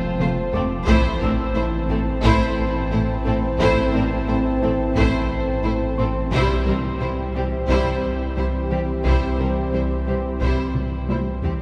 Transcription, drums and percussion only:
0.19 taiko mid
0.54 taiko low
0.87 taiko
2.24 taiko
3.59 taiko
4.96 taiko
6.32 taiko
7.69 taiko
9.05 taiko
10.41 taiko
10.75 taiko mid
11.09 taiko high
11.43 taiko low

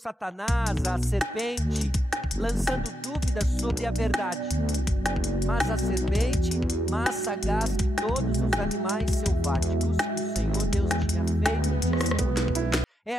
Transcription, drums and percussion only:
0.48 kick, closed hi-hat
0.66 closed hi-hat
0.77 kick
0.85 closed hi-hat
1.03 closed hi-hat
1.21 snare, closed hi-hat
1.39 closed hi-hat
1.57 closed hi-hat
1.76 closed hi-hat
1.81 closed hi-hat
1.94 kick, closed hi-hat
2.13 snare, closed hi-hat
2.24 kick
2.31 closed hi-hat
2.49 closed hi-hat
2.67 snare, closed hi-hat
2.86 closed hi-hat
3.04 closed hi-hat
3.15 kick
3.22 kick, closed hi-hat
3.28 closed hi-hat
3.41 kick, closed hi-hat
3.59 closed hi-hat
3.70 kick
3.77 closed hi-hat
3.96 closed hi-hat
4.14 snare, closed hi-hat
4.32 closed hi-hat
4.51 closed hi-hat
4.69 closed hi-hat
4.74 closed hi-hat
4.87 kick, closed hi-hat
5.06 snare, closed hi-hat
5.16 kick
5.24 closed hi-hat
5.42 closed hi-hat
5.60 snare, closed hi-hat
5.79 closed hi-hat
5.97 closed hi-hat
6.08 kick
6.15 kick, closed hi-hat
6.21 closed hi-hat
6.33 kick, closed hi-hat
6.51 closed hi-hat
6.62 kick
6.70 closed hi-hat
6.88 closed hi-hat
7.06 snare, closed hi-hat
7.24 closed hi-hat
7.43 closed hi-hat
7.61 closed hi-hat
7.66 closed hi-hat
7.79 kick, closed hi-hat
7.98 snare, closed hi-hat
8.09 kick
8.16 closed hi-hat
8.34 closed hi-hat
8.53 snare, closed hi-hat
8.71 closed hi-hat
8.89 closed hi-hat
9.00 kick
9.08 kick, closed hi-hat
9.13 closed hi-hat
9.26 kick, closed hi-hat
9.44 closed hi-hat
9.55 kick
9.62 closed hi-hat
9.81 closed hi-hat
9.99 snare, closed hi-hat
10.17 closed hi-hat
10.36 closed hi-hat
10.54 closed hi-hat
10.60 closed hi-hat
10.73 kick, closed hi-hat
10.91 snare, closed hi-hat
11.02 kick
11.09 closed hi-hat
11.28 closed hi-hat
11.46 snare, closed hi-hat
11.64 closed hi-hat
11.82 closed hi-hat
11.93 cross-stick
12.01 cross-stick, closed hi-hat
12.06 closed hi-hat
12.11 cross-stick
12.19 kick, closed hi-hat
12.37 snare, closed hi-hat
12.48 kick
12.55 closed hi-hat
12.73 snare, closed hi-hat, shaker

